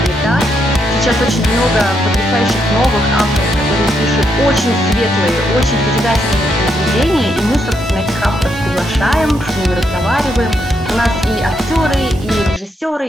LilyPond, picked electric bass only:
\new Staff \with { instrumentName = "Picked electric bass" } { \clef bass \time 4/4 \key a \major \tempo 4 = 172 d,8 a,,8 cis,4 a,,4 cis,8 a,,8 | a,,4 fis,4 g,4 a,,4 | cis,4. a,,8 d,8 a,,8 d,4 | a,,4 fis,4 g,4 a,,4 |
cis,4. a,,8 d,8 a,,8 d,4 | a,,8 fis,8 a,,8 a,8 a,,8 fis,8 a,,8 a,,8 | a,,8 a,,8 a,,8 cis,8 fis,,8 a,,8 fis,,8 gis,,8 | fis,,8 e,8 fis,,8 fis,8 fis,,8 e,8 fis,,8 fis,,8 |
fis,,8 fis,,8 fis,,8 a,,8 e,,8 fis,,8 e,,8 e,,8 | }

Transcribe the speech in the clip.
не так. Сейчас очень много потрясающих новых авторов, которые пишут очень светлые, очень созидательные произведения, и мы, собственно, этих авторов приглашаем, с ними разговариваем. У нас и актеры, и режиссеры,